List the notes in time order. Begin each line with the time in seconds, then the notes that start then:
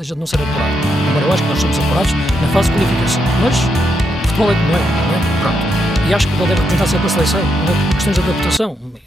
0.33 D2 D3 F#3 A3 D4, kick, open hi-hat
0.58 D2 F#4
0.81 G2 D3 A3 D4, open hi-hat
1.06 A3 D4
1.31 A2 D3 A3 D4, open hi-hat
1.56 D2 A3
1.79 D2 D3 A3 D4, open hi-hat
2.04 D2 F#4, kick
2.28 E1 E2 B2 E3 G3 B3 E4, kick, open hi-hat
2.52 E1 F#4
2.66 kick
2.77 A1 E2 B2 E3 D4, open hi-hat
3.01 B2 E3 B3
3.25 B1 E2 B2 E3 D4, open hi-hat
3.50 B1 G3
3.75 E1 E2 B2 E3 D4, open hi-hat
4.00 E1 F#4, kick
4.23 A1 A2 E3 G3 A3 C#4 E4, kick, open hi-hat
4.48 A1 F#4
4.72 D2 A2 E3 C#4, open hi-hat
4.76 A3
4.97 E3 A3 B3
5.20 E2 A2 E3 A3 C#4, open hi-hat
5.46 A1 G3
5.70 A1 A2 E3 A3 C#4, open hi-hat
5.96 A1 F#4, kick
6.19 G1 G2 D3 G3 B3 D4, kick, open hi-hat
6.45 G1 F#4
6.57 kick
6.67 B1 G2 D3 G3 D4, open hi-hat
6.92 D3 G3 B3
7.17 D2 G2 D3 G3 D4, open hi-hat
7.43 D2
7.65 G1 G2 D3 G3 D4, open hi-hat
7.91 C#2 F#4, kick
8.15 D2 D3 F#3 A3 D4, kick, open hi-hat
8.39 D2 A4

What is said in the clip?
a gente não ser apurado. Embora eu acho que nós somos apurados na fase de qualificação. Mas futebol é como é, não é? Pronto. E acho que ele deve representar sempre a seleção, não é por questões de adaptação.